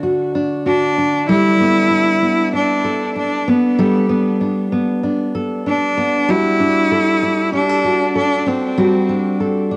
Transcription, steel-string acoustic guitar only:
Already playing: D3 D4
0.03 F#4
0.35 D4
0.66 F#4
0.98 D4
1.29 G3 A4
1.60 B3
1.91 D4
2.22 B3
2.53 D4
2.84 A4
3.16 D4
3.48 B3
3.79 G3 A4
4.09 B3
4.41 D4
4.72 B3
5.03 D4
5.35 A4
5.66 D4
5.97 B3
6.28 G3 F#4
6.60 D4
6.91 A4
7.23 D4
7.53 G4
7.69 A4
7.84 F#4
8.15 A4
8.46 D4
8.77 G3 F#4
9.09 D4
9.40 A4
9.71 D4

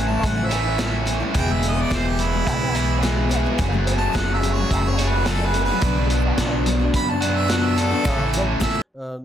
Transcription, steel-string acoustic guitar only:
0.08 A3 C#4 E4
0.36 A3 C#4 E4
0.50 E3 A3 C#4 E4
0.78 A2 E3 A3 C#4 E4
1.06 E3 A3 C#4 E4
1.20 A3 C#4 E4
1.34 E2 B2 E3 G#3 B3 G#4
1.48 E3 G#3 B3 G#4
1.90 E2 B2 E3 G#3 B3 G#4
2.17 E3 G#3 B3 G#4
2.32 E3 G#3 B3 G#4
2.60 E3 G#3 B3 G#4
2.74 E3 G#3 B3 G#4
3.03 E2 B2 E3 G#3 B3 G#4
3.29 E3 G#3 B3 G#4
3.45 E3 G#3 B3 G#4
3.58 F#2 C#3 F#3 A3 C#4 G#4
3.72 F#3 A3 C#4 G#4
4.13 F#2 C#3 F#3 A3 C#4 G#4
4.41 F#3 A3 C#4 G#4
4.55 F#3 A3 C#4 G#4
4.85 F#3 A3 C#4 G#4
5.00 F#3 A3 C#4 G#4
5.27 F#2 C#3 F#3 A3 C#4 G#4
5.56 F#3 A3 C#4 G#4
5.69 F#3 A3 C#4 G#4
5.83 B2 F#3 B3 D4 F#4
5.97 B3 D4 F#4
6.38 B2 F#3 B3 D4 F#4
6.66 F#3 B3 D4 F#4
6.79 B3 D4 F#4
7.07 B3 D4 F#4
7.23 F#3 B3 D4 F#4
7.48 B2 F#3 B3 D4 F#4
7.75 F#3 B3 D4 F#4
7.91 B3 D4 F#4
8.05 A2 E3 A3 C#4 A4
8.17 A3 C#4 A4
8.60 A2 E3 A3 C#4 A4

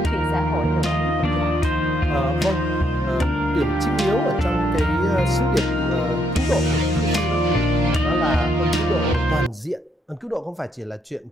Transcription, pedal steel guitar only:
0.07 A#4
0.86 D#5
1.25 D5
1.65 C5
3.22 A#4
3.62 G4
4.41 A4
4.81 A#4
7.18 D5
7.96 D#5
8.76 D5
9.15 C5

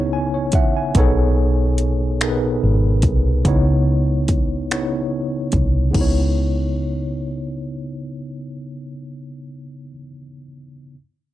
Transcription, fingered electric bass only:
Already playing: C#2
0.54 A#1
0.96 B1
2.63 G#1
3.04 C2
3.46 C#2
5.53 C2
5.95 C#2

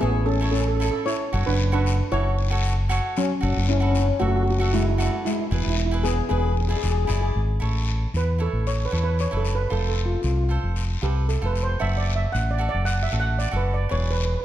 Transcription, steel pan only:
0.01 B3 G#4
0.26 C#4 A4
0.51 C#4 A4
0.61 A4
0.68 A4
0.77 A4
0.85 A4
0.91 A4
1.06 E4 C#5
1.46 D4 B4
1.73 D4 B4
2.12 E4 C#5
3.18 F#3 C#4
3.69 C#4 E4
3.78 C#4
3.85 C#4
3.92 C#4
3.99 C#4
4.07 C#4
4.20 A3 F#4
4.28 F#4
4.36 F#4
4.43 F#4
4.51 F#4
4.59 F#4
4.73 G#3 E4
4.81 E4
4.89 E4
4.98 E4
5.03 E4
5.11 E4
5.25 G#3 E4
5.33 E4
5.39 E4
5.47 E4
5.55 E4
5.63 E4
5.70 E4
5.78 E4
5.86 E4
6.03 B3 G#4
6.29 B3 G#4
6.38 G#4
6.45 G#4
6.53 G#4
6.61 G#4
6.68 G#4
6.76 G#4
6.83 G#4
6.91 G#4
6.98 G#4
7.05 G#4
7.13 G#4
7.21 G#4
8.17 B4
8.42 A4
8.67 C#5
8.85 B4
9.04 B4
9.21 C#5
9.37 A4
9.55 B4
9.72 A4
9.89 A4
10.06 F4
10.15 F4
10.22 F4
10.28 F4
10.37 F4
10.44 F4
11.03 G4
11.29 A4
11.46 B4
11.63 C5
11.80 E5
11.98 D5
12.16 E5
12.32 F#5
12.51 D5
12.69 D5
12.85 F#5
13.03 E5
13.20 F#5
13.39 D5
13.56 B4
13.74 D5
13.91 C#5
14.11 B4
14.17 B4
14.25 B4
14.34 B4
14.41 B4

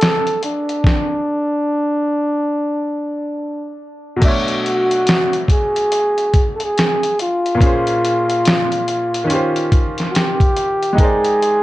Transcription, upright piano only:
Already playing: B2 A3 D4 E4 C#5
4.16 B2 F#3
4.21 A3 D4
4.25 C#5 E5
7.55 A#2 A#3
7.61 C#4 G#4
7.66 C5
9.24 D#3 C#4
9.30 F4 G4
9.35 C5
10.93 G#3 D#4
10.97 A#4 G5
11.02 C5 D5

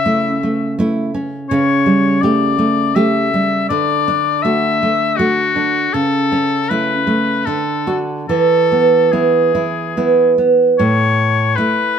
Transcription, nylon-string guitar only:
Already playing: C#3 C#4
0.06 A3 E4
0.43 A3
0.79 A3 E4
1.14 C#4
1.51 C#3
1.86 G3
2.23 A3 G4
2.59 A3
2.96 A3 G4
3.34 G3
3.70 D3
4.08 D4
4.44 A3 F#4
4.83 A3
5.19 A3 F#4
5.56 D4
5.94 C#3
6.32 C#4
6.70 A3 E4
7.07 A3
7.47 D3
7.87 D4 F#4
8.29 E3
8.72 B3
9.13 B3 E4
9.55 E4
9.97 B3 E4
10.38 B3
10.79 A2
11.58 A3 E4

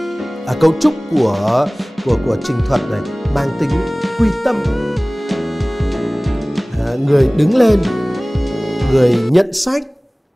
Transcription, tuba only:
2.11 F#1
2.77 G#1
3.26 A#1
3.73 F1
4.04 A#1
4.21 A#1
4.54 C#2
4.67 D2
5.32 E2
5.82 F#2
5.96 A#1
6.27 D2
6.59 A#1
6.75 A#1
7.09 G#1
7.22 A1
7.87 B1
8.36 C#2
8.50 A1
9.00 C#2
9.14 G#1

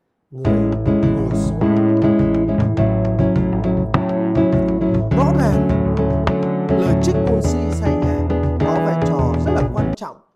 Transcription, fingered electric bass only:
0.45 A1
1.03 A1
1.18 A1
1.61 A2
2.19 A1
2.58 A2
2.77 A1
3.36 A1
3.52 A1
3.94 A2
4.53 A1
4.92 A1
5.11 D2
5.69 D2
5.85 D2
6.27 D3
6.86 D2
7.25 D2
7.44 E2
8.02 E2
8.18 E2
8.60 E3
9.19 E2
9.58 A#1
9.78 A1

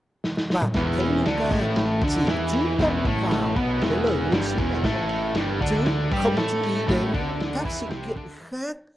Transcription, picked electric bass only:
0.75 E1
1.26 D2
1.51 A1
2.02 D2
2.27 E2
2.78 E1
3.05 A1
3.56 B1
3.80 E1
4.31 G1
4.58 E1
4.84 A1
5.34 G1
5.61 D2
6.11 G2
6.37 A2
6.88 A1
7.14 D2
7.65 E2
7.90 C2
8.16 D2
8.41 E2
8.67 A1

